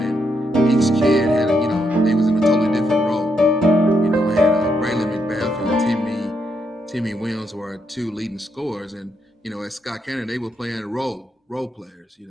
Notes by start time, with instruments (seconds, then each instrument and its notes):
Already playing: grand piano C3 A#3 D#4, nylon-string guitar C3 A#3 D#4 G4
0.54 grand piano C3 A#3 D#4, nylon-string guitar A#3 D#4 G4
0.78 nylon-string guitar G2
1.01 nylon-string guitar A#3 D#4 G4, grand piano D5
1.27 grand piano D#5
1.48 nylon-string guitar D#4 A4 D5
1.71 nylon-string guitar F3
1.94 grand piano F3 A3 D#4
2.42 nylon-string guitar D#4 A4 D5
2.66 nylon-string guitar C3
2.89 nylon-string guitar D#4 A4 D5
3.38 nylon-string guitar D#4 A4 D5
3.61 grand piano F3 A3 D#4 D#5, nylon-string guitar F3 D#4 A4 D5
3.87 grand piano G4
4.13 grand piano C5
4.36 nylon-string guitar D#4 A4 D5, grand piano D#5
4.61 nylon-string guitar C3, grand piano D5
4.87 nylon-string guitar D#4 A4 D5
5.40 nylon-string guitar D4 A4 C5
5.61 grand piano D4
5.66 nylon-string guitar A#3 D4, grand piano C5
5.70 nylon-string guitar A4 C5, grand piano A5